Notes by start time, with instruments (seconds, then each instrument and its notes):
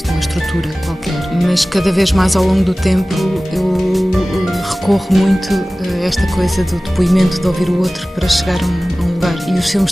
0.04 fingered electric bass D2, steel-string acoustic guitar D3 F3 A#3 D4 A#4, kick, crash
0.09 mandolin G5
0.38 steel-string acoustic guitar D4 A#4, mandolin A5, ride
0.43 steel-string acoustic guitar A#3
0.72 fingered electric bass D2, steel-string acoustic guitar F3 A#3 D4, mandolin G5, ride
0.77 steel-string acoustic guitar A#4
1.06 fingered electric bass D3, steel-string acoustic guitar D3 F3 A#3 D4 A#4, mandolin F5, snare, ride
1.41 steel-string acoustic guitar F3 A#3 D4 A#4, mandolin D5, ride
1.75 steel-string acoustic guitar A#3 A#4, mandolin D#5, ride
2.08 fingered electric bass D#2, steel-string acoustic guitar D#3 A#3 D#4, kick, ride
2.12 steel-string acoustic guitar G3 A#4
2.43 steel-string acoustic guitar A#3 D#4 A#4, ride
2.77 fingered electric bass D#2, steel-string acoustic guitar G3 A#3, mandolin G5, ride
2.81 steel-string acoustic guitar D#4 A#4
3.11 fingered electric bass D#3, steel-string acoustic guitar G3 A#3 D#4 A#4, mandolin D#5, snare, ride
3.15 steel-string acoustic guitar D#3
3.45 steel-string acoustic guitar G3, ride
3.49 steel-string acoustic guitar A#3 D#4 A#4
3.79 steel-string acoustic guitar A#4, ride
3.84 steel-string acoustic guitar A#3 D#4
4.12 fingered electric bass G2, steel-string acoustic guitar G2 D3 G3 A#3, mandolin D5, kick, crash
4.17 steel-string acoustic guitar D4 A#4
4.47 steel-string acoustic guitar G3 A#3 D4 A#4, mandolin F5, ride
4.81 fingered electric bass G2, steel-string acoustic guitar G3 A#3 D4 A#4, ride
5.15 steel-string acoustic guitar G2 D3 G3 A#3 D4 A#4, fingered electric bass G3, mandolin G5, snare, ride
5.48 steel-string acoustic guitar G3 A#3 D4, mandolin G5, ride
5.53 steel-string acoustic guitar A#4
5.83 steel-string acoustic guitar G3 A#3 D4 A#4, ride
6.16 fingered electric bass D#2, steel-string acoustic guitar D#3 G3 A#3 D#4 A#4, mandolin A5, kick, ride
6.51 steel-string acoustic guitar A#3 D#4 A#4, mandolin A#5, ride
6.82 steel-string acoustic guitar G3 A#3 D#4 A#4
6.86 fingered electric bass D#2, mandolin D5, ride
7.18 fingered electric bass D#3, steel-string acoustic guitar D#3 G3 A#3 D#4 A#4, snare, ride
7.52 steel-string acoustic guitar G3 A#3 D#4 A#4, mandolin C5, ride
7.87 steel-string acoustic guitar A#3 D#4 A#4, mandolin D#5, ride
8.20 fingered electric bass D2, steel-string acoustic guitar D3 F3 A#3 D4 A#4, mandolin F5, kick, crash
8.48 mandolin A5
8.55 steel-string acoustic guitar A#3 D4 A#4, mandolin A#5, ride
8.90 fingered electric bass D2, steel-string acoustic guitar F3 A#3 D4 A#4, ride
9.22 fingered electric bass D3, steel-string acoustic guitar D3 F3 A#3 D4 A#4, mandolin F5, snare, ride
9.57 steel-string acoustic guitar F3 A#3 D4, ride
9.61 steel-string acoustic guitar A#4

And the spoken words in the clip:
uma estrutura qualquer. Mas cada vez mais ao longo do tempo eu uh, recorro muito a esta coisa do depoimento, de ouvir o outro para chegar a um, a um lugar. E os filmes